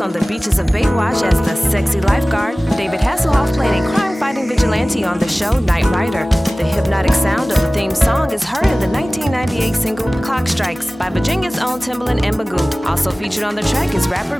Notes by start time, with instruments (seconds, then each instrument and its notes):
Already playing: tine electric piano G#3 D#4 E4 B4
0.09 snare
0.20 snare, closed hi-hat
0.38 muted fingered electric bass stroke
0.51 fingered electric bass D#2, kick, closed hi-hat
0.68 kick
0.81 fingered electric bass F#2, tine electric piano A3 E4 G#4 B4, kick, closed hi-hat
1.13 tine electric piano A3 E4 G#4 A#4, muted fingered electric bass stroke, closed hi-hat
1.23 tine electric piano B4
1.31 fingered electric bass D#2, kick
1.45 snare, closed hi-hat
1.63 fingered electric bass C#2
1.77 fingered electric bass D2, closed hi-hat
2.06 fingered electric bass C#2, tine electric piano B3 D#4 E4, kick, closed hi-hat
2.10 tine electric piano C#5
2.27 snare
2.38 muted fingered electric bass stroke, closed hi-hat
2.57 fingered electric bass A1, snare
2.70 tine electric piano E5 G#5, snare, closed hi-hat
2.88 tine electric piano D#5 F#5
3.01 muted fingered electric bass stroke, kick, closed hi-hat
3.18 fingered electric bass B1, tine electric piano C#5 E5
3.31 fingered electric bass B1, tine electric piano A3 D#4 F#4, kick, closed hi-hat
3.35 tine electric piano B4
3.63 tine electric piano A3 D#4 F#4 B4, closed hi-hat
3.95 snare, closed hi-hat
4.27 open hi-hat
4.56 fingered electric bass E2, tine electric piano G#3 D#4 E4 B4, kick, closed hi-hat
4.77 snare
4.89 closed hi-hat
5.20 snare, closed hi-hat
5.38 muted fingered electric bass stroke
5.52 fingered electric bass D#2, kick, closed hi-hat
5.68 kick
5.81 fingered electric bass F#2, tine electric piano A3 E4 G#4, kick, closed hi-hat
5.85 tine electric piano B4
6.14 tine electric piano E5 G#5, muted fingered electric bass stroke, closed hi-hat
6.31 fingered electric bass E2, tine electric piano C#5 E5, kick
6.45 snare, closed hi-hat
6.62 fingered electric bass D#2, tine electric piano B4 D#5
6.76 fingered electric bass D2, tine electric piano A4 C#5, closed hi-hat
6.94 tine electric piano F#4 A4
7.05 fingered electric bass C#2, tine electric piano B3 D#4 E4, kick, crash
7.10 tine electric piano C#5, snare
7.55 fingered electric bass C#2, tine electric piano B4 D#5, kick, snare
8.01 fingered electric bass C#2, tine electric piano C#5 E5, kick, snare
8.61 fingered electric bass B1, tine electric piano A3 D#4 F#4 B4, kick, crash
8.65 snare
8.95 mid tom
9.26 floor tom
9.43 floor tom
9.55 fingered electric bass A1, tine electric piano A3 C4 E4 B4
10.03 fingered electric bass C2, tine electric piano A3 C4 E4
10.07 tine electric piano B4
10.37 fingered electric bass E2
11.12 fingered electric bass A1, tine electric piano A3 C4 E4 B4
12.06 fingered electric bass B1, tine electric piano C#4 D#4 G#4 A4
12.54 fingered electric bass C#2, tine electric piano C#4 D#4 G#4 A4
12.87 fingered electric bass F#1
13.62 fingered electric bass G#1, tine electric piano C#4 D#4 G#4
13.66 tine electric piano A4
13.93 fingered electric bass A#1, tine electric piano G3 C4 F4 A#5
13.97 tine electric piano D4 A#4